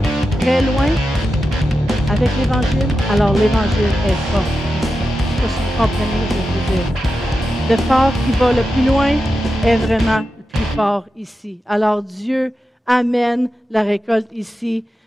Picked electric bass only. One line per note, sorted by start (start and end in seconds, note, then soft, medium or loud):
0.05 0.22 D2 loud
0.23 0.32 G1 medium
0.32 0.41 G1 medium
0.41 0.58 F2 medium
0.60 0.77 G#1 loud
0.78 0.87 C2 loud
0.88 0.96 G1 loud
0.97 1.14 C#2 loud
1.15 1.24 D1 loud
1.24 1.33 D1 medium
1.34 1.42 D1 medium
1.43 1.51 D1 medium
1.52 1.61 D#1 medium
1.61 1.70 D1 medium
1.71 1.88 D1 medium
1.90 1.98 G#1 medium
1.98 2.07 D1 medium
2.07 2.16 D1 medium
2.17 2.25 D1 medium
2.26 2.43 G1 loud
2.44 2.52 D1 medium
2.53 2.62 D1 medium
2.63 2.71 F1 loud
2.72 2.80 D1 medium
2.81 2.89 D1 medium
2.90 2.98 D1 medium
2.99 3.16 A1 medium
3.17 3.26 D1 medium
3.27 3.35 D1 medium
3.36 3.53 C2 medium
3.54 3.71 D#1 loud
3.72 3.80 G1 loud
3.81 3.90 D1 loud
3.90 4.08 G#1 loud
4.09 4.20 D#1 loud
4.27 4.39 D#1 medium
4.46 4.57 D#1 medium
4.64 4.76 D#2 medium
4.82 4.94 D#1 medium
5.01 5.12 D#1 medium
5.20 5.31 E1 medium
5.38 5.50 F1 medium
5.57 5.68 F1 loud
5.75 5.86 F1 medium
5.93 6.05 F1 medium
6.12 6.23 F1 medium
6.29 6.41 F1 medium
6.49 6.60 F1 medium
6.68 6.79 F1 medium
6.85 6.96 F1 medium
7.04 7.16 D#1 loud
7.22 7.34 D#1 medium
7.40 7.52 D#1 medium
7.59 7.70 D#2 medium
7.78 7.89 D#1 medium
7.97 8.08 D#1 medium
8.15 8.26 C2 medium
8.33 8.45 D1 medium
8.52 8.63 D1 loud
8.70 8.82 D1 medium
8.89 9.00 D1 medium
9.08 9.19 D1 medium
9.25 9.37 D1 medium
9.44 9.55 D1 medium
9.63 9.74 D1 medium
9.80 9.92 D1 medium
10.00 10.10 D1 medium
10.56 10.73 D1 medium